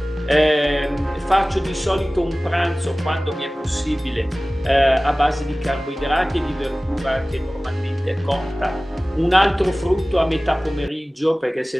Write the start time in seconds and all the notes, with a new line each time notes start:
Already playing: A#1 C#4 F4 G#4 C5, impact
0.01 A#4
0.17 snare
0.31 C5, snare, ride, shaker
0.64 F1 C#4 F4 G#4, ride
0.69 C5
0.84 triangle
0.95 C#4 F4, kick, ride
1.02 G#4 C5
1.17 snare
1.31 ride, triangle
1.50 kick
1.64 A#4, snare, ride, shaker
1.84 kick
1.98 kick, ride, triangle
2.31 F2 G#4, ride
2.65 A#4, ride
2.85 snare
2.98 C5, snare, ride, shaker
3.17 ride
3.30 C#4 F4 G#4, snare, ride
3.35 C5
3.62 A#1 C4 D#4, kick, ride
3.68 G#4 C5
3.98 ride, triangle
4.17 kick
4.31 snare, ride, shaker
4.36 A#4
4.50 kick
4.64 kick, ride, triangle
4.97 ride
5.01 G#4
5.31 A#4, ride
5.50 snare
5.64 C5, snare, ride, shaker
5.97 F1 C4 D#4 G#4, ride
6.01 C5
6.16 triangle
6.28 C4 D#4, kick, ride
6.34 G#4 C5
6.50 snare
6.64 ride, triangle
6.83 kick
6.97 A#4, snare, ride, shaker
7.16 kick
7.31 kick, ride, triangle
7.64 F#2 G#4, ride
7.98 ride
8.17 snare
8.30 G#1 C4 D#4 G#4, snare, ride, shaker
8.34 F#4 F5
8.50 ride
8.64 F1 C4 D#4 G#4, snare, ride
8.68 D#5
8.94 A#1 C#4 F4, kick, ride
9.01 G#4 C5
9.31 ride, triangle
9.50 kick
9.64 snare, ride, shaker
9.68 A#4
9.83 kick
9.98 kick, ride, triangle
10.31 G#4, ride
10.65 A#4, ride
10.84 snare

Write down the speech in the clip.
eh, faccio di solito un pranzo quando mi è possibile eh, a base di carboidrati e di verdura che normalmente è cotta, un altro frutto a metà pomeriggio perché se